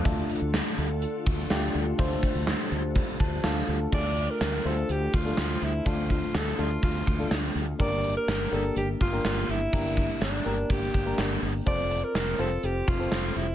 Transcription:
<<
  \new Staff \with { instrumentName = "Alto saxophone" } { \time 4/4 \key d \minor \tempo 4 = 124 r1 | r1 | d''8. bes'8. a'8 g'8 f'4 e'8 | f'8 f'8 a'8 f'8 f'4. r8 |
d''8. bes'8. a'8 g'8 f'4 e'8~ | e'4 d'4 g'4. r8 | d''8. bes'8. a'8 g'8 f'4 e'8 | }
  \new Staff \with { instrumentName = "FM electric piano" } { \time 4/4 \key d \minor << { r1 | r2 r8 a''8 f''4 | r1 | r1 |
r1 | r1 | r1 | } \\ { <a d' f' a'>4~ <a d' f' a'>16 r4. r16 <a d' f' g'>8. r16 | <a d' f' c''>4~ <a d' f' c''>16 r4. r16 <a d' f' a'>8. r16 | <a d' f' gis' a'>4 r8 <a d' f' c''>8. r8 <a d' f' a'>8. r8 | <a d' f' a'>4 r8 <a d' f' a'>8. r8 <a d' f' a'>8. r8 |
<bes d' g' bes'>4 r8 <bes d' g' bes'>8. r8 <bes d' g' bes'>8. r8 | <bes d' g' bes'>4 r8 <bes d' g' bes'>8. r8 <bes d' g' bes'>8. r8 | <c' f' a' c''>4 r8 <c' f' a' c''>8. r8 <c' f' a' c''>8. r8 | } >> }
  \new Staff \with { instrumentName = "Ambient pad" } { \time 4/4 \key d \minor <d d' f' a'>1~ | <d d' f' a'>1 | r1 | r1 |
r1 | r1 | r1 | }
  \new Staff \with { instrumentName = "Fretless electric bass" } { \clef bass \time 4/4 \key d \minor d,8 r16 d,8 r16 d,8. r16 d,8 d,8 d,8 | d,8 r16 d,8 r16 d,8. r16 d,8 d,8 d,8 | d,4 d,8 d,8 d,8 d,8 d,8 d,8 | d,4 d,8 d,8 d,8 d,8 d,8 d,8 |
g,,4 g,,8 g,,8 g,,8 g,,8 g,,8 g,,8 | g,,4 g,,8 g,,8 g,,8 g,,8 g,,8 g,,8 | f,,4 f,,8 f,,8 f,,8 f,,8 f,,8 f,,8 | }
  \new DrumStaff \with { instrumentName = "Drums" } \drummode { \time 4/4 <hh bd>8 hh8 <hh sn>8 hh8 hh8 <hh bd>8 <hh sn>8 hh8 | <hh bd>8 <hh bd>16 hh16 <hh sn>8 hh8 <hh bd>8 <hh bd>8 <hh sn>8 hh8 | <cymc bd>8 hh8 <hh sn>8 hh16 hh16 hh8 <hh bd>8 <hh sn>8 hh8 | <hh bd>8 <hh bd>8 <hh sn>8 hh16 hh16 <hh bd>8 <hh bd>8 <hh sn>8 hh8 |
<hh bd>8 hh8 <hh sn>8 hh16 hh16 hh8 <hh bd>8 <hh sn>8 hh8 | <hh bd>8 <hh bd>8 <hh sn>8 hh16 hh16 <hh bd>8 <hh bd>8 <hh sn>8 hho8 | <hh bd>8 hh8 <hh sn>8 hh16 hh16 hh8 <hh bd>8 <hh sn>8 hh8 | }
>>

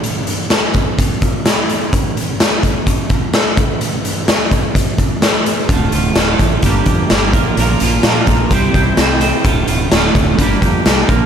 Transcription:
<<
  \new Staff \with { instrumentName = "Clean electric guitar" } { \time 4/4 \key d \minor \tempo 4 = 128 r1 | r1 | r1 | <d, a, d a f'>8 <d a f'>8 <d, a, d a f'>4 <g, d g bes d' g'>8 <g bes d' g'>8 <g bes d' g'>8 <bes, f bes d' f' bes'>8 |
<bes, f bes d' f' bes'>8 <bes d' f' bes'>8 <bes, f bes d' f' bes'>4 <c g c' e' g' c''>8 <c' e' g' c''>8 <c' e' g' c''>8 <c' e' g' c''>8 | <d, a, d a f'>8 <d a f'>8 <d, a, d a f'>4 <g, d g bes d' g'>8 <g bes d' g'>8 <g bes d' g'>8 <bes, f bes d' f' bes'>8 | }
  \new Staff \with { instrumentName = "Fingered electric bass" } { \clef bass \time 4/4 \key d \minor r1 | r1 | r1 | d,,8 d,,8 d,,8 a,,8 g,,8 f,8 g,,8 bes,,8 |
bes,,8 bes,,8 bes,8 bes,,8 c,8 c,8 c,4 | d,,8 d,,8 d,,8 d,,8 g,,8 f,8 c,8 bes,,8 | }
  \new DrumStaff \with { instrumentName = "Drums" } \drummode { \time 4/4 hh8 hh8 <hh sn>8 <hh bd>8 <hh bd>8 <hh bd>8 <hh sn>8 hh8 | <hh bd>8 hh8 <hh sn>8 <hh bd>8 <hh bd>8 <hh bd>8 <hh sn>8 <hh bd>8 | hh8 hh8 <hh sn>8 <hh bd>8 <hh bd>8 <hh bd>8 <hh sn>8 hh8 | <hh bd>8 hh8 <hh sn>8 <hh bd>8 <hh bd>8 <hh bd>8 <hh sn>8 <hh bd>8 |
hh8 hh8 <hh sn>8 <hh bd>8 <hh bd>8 <hh bd>8 <hh sn>8 hh8 | <hh bd>8 hh8 <hh sn>8 <hh bd>8 <hh bd>8 <hh bd>8 <hh sn>8 <hh bd>8 | }
>>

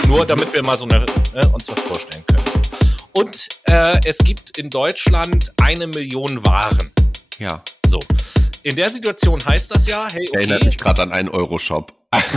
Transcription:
\new DrumStaff \with { instrumentName = "Drums" } \drummode { \time 4/4 \tempo 4 = 173 <hh bd>16 sn16 hh8 <hh sn>16 sn16 hh16 sn16 hh8 <hh bd>8 <hh sn>16 bd16 hh8 | <hh bd>8 hh16 sn16 <hh sn>16 sn16 <hh sn>8 hh8 <hh bd>16 sn16 <hh sn>16 bd16 hh16 sn16 | <hh bd>8 hh8 hh8 hh8 hh8 <hh bd>8 hh16 bd16 hh8 | <hh bd>8 hh8 hh8 hh8 hh8 <hh bd>8 hh16 bd16 hh8 |
<hh bd>8 hh8 hh8 hh8 hh8 <hh bd>8 hh16 bd16 hh8 | <hh bd>8 hh8 hh8 hh8 hh8 <hh bd>8 hh16 bd16 hh8 | <hh bd>8 hh8 hh8 hh8 hh8 <hh bd>8 hh16 bd16 hh8 | <hh bd>8 hh8 hh8 hh8 hh8 <hh bd>8 hh16 bd16 hh8 | }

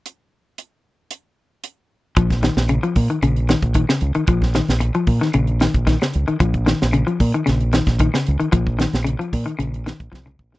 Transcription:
<<
  \new Staff \with { instrumentName = "Clean electric guitar" } { \clef bass \time 4/4 \key bes \minor \tempo 4 = 113 r1 | f8 ees8 des16 f8 ees16 des8 ees8 ees16 des8 ees16 | f8 ees8 r16 f8 ees16 des8 ees8 ees16 des8 ees16 | f8 ees8 des16 f8 ees16 des8 ees8 ees16 des8 ees16 |
f8 ees8 des16 f8 ees16 des8 ees8 f16 des8 ees16 | }
  \new Staff \with { instrumentName = "Fingered electric bass" } { \clef bass \time 4/4 \key bes \minor r1 | bes,,8. bes,,8 r16 bes,16 r16 bes,,8. bes,,8 r16 des,16 r16 | bes,,8. bes,,8 r16 bes,16 r16 bes,,8. bes,,8 r16 des,16 r16 | bes,,8. bes,,8 r16 bes,16 r16 bes,,8. bes,,8 r16 des,16 r16 |
bes,,8. bes,,8 r16 bes,16 r16 bes,,8. bes,,16 c,8 bes,,8 | }
  \new DrumStaff \with { instrumentName = "Drums" } \drummode { \time 4/4 hh4 hh4 hh4 hh4 | <hh bd>16 <hh bd sn>16 <hh sn>16 sn16 hh16 hh16 <hho bd>16 hh16 hh16 hh16 <hh sn>16 <hh bd>16 <hh bd>16 sn16 hh16 hh16 | <hh bd>16 <bd sn>16 <hh sn>16 <hh sn>16 hh16 hh16 <hho bd>16 <hh sn>16 hh16 hh16 <hh sn>16 <hh bd>16 <hh bd sn>16 <hh sn>16 hh16 hh16 | <hh bd>16 <hh bd>16 <hh sn>16 sn16 hh16 hh16 <hho bd>16 hh16 <hh sn>16 hh16 <hh sn>16 <hh bd sn>16 <hh bd>16 sn16 hh16 hh16 |
<hh bd>16 bd16 <hh sn>16 <hh sn>16 hh16 hh16 <hho bd>16 hh16 hh16 hh16 <hh sn>16 <hh bd>16 <bd sn>16 toml16 bd16 sn16 | }
>>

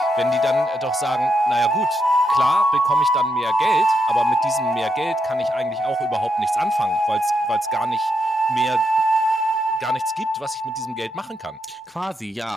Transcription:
\new Staff \with { instrumentName = "Flute" } { \time 3/4 \key a \major \tempo 4 = 44 e''8. fis''16 gis''8 a''16 b''16 cis'''8 b''16 r16 | a''8 gis''16 e''16 fis''16 e''8 fis''16 gis''4 | a''2. | }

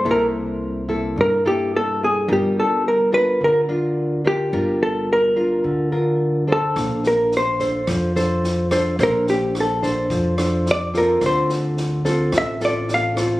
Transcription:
<<
  \new Staff \with { instrumentName = "Hollow-body jazz guitar" } { \time 4/4 \key g \dorian \tempo 4 = 108 bes'8 r4. bes'8 g'8 a'8 aes'8 | g'8 a'8 bes'8 b'8 bes'8 r4 g'8~ | g'8 a'8 bes'4 r4. a'8~ | a'8 bes'8 c''4 r2 |
bes'8 g'8 a'8 r4. d''8 bes'8 | c''8 r4. e''8 d''8 f''8 r8 | }
  \new Staff \with { instrumentName = "Nylon-string guitar" } { \time 4/4 \key g \dorian << { <bes e' a'>4. <bes e' a'>4 <bes e' a'>4. | <d' f' bes'>4 r8 <d' f' bes'>4 <d' f' bes'>4 <d' f' bes'>8 | <d' f' bes'>4. <d' f' bes'>4 <d' f' bes'>4 <d' a' c''>8~ | <d' a' c''>4. <d' a' c''>4 <d' a' c''>4 <d' a' c''>8 |
<d' a' c''>4. <d' a' c''>4 <d' a' c''>4 <c' f' a'>8~ | <c' f' a'>4. <c' f' a'>4 <c' f' a'>4 <c' f' a'>8 | } \\ { c2 g,2 | g2 d2 | g2 d2 | bes2 f2 |
bes2 f2 | d2 a,2 | } >> }
  \new Staff \with { instrumentName = "Upright bass" } { \clef bass \time 4/4 \key g \dorian c,2 g,2 | g,,2 d,2 | g,,2 d,2 | bes,,2 f,2 |
bes,,2 f,2 | d,2 a,,2 | }
  \new DrumStaff \with { instrumentName = "Drums" } \drummode { \time 4/4 r4 r4 r4 r4 | r4 r4 r4 r4 | r4 r4 r4 r4 | <bd ss sn>8 sn8 sn8 <bd sn>8 <bd ss sn>8 sn8 sn8 <bd ss sn>8 |
<bd sn>8 sn8 <ss sn>8 <bd sn>8 <bd sn>8 <ss sn>8 sn8 <bd sn>8 | <bd ss sn>8 sn8 sn8 <bd sn>8 <bd ss sn>8 sn8 sn8 <bd ss sn>8 | }
>>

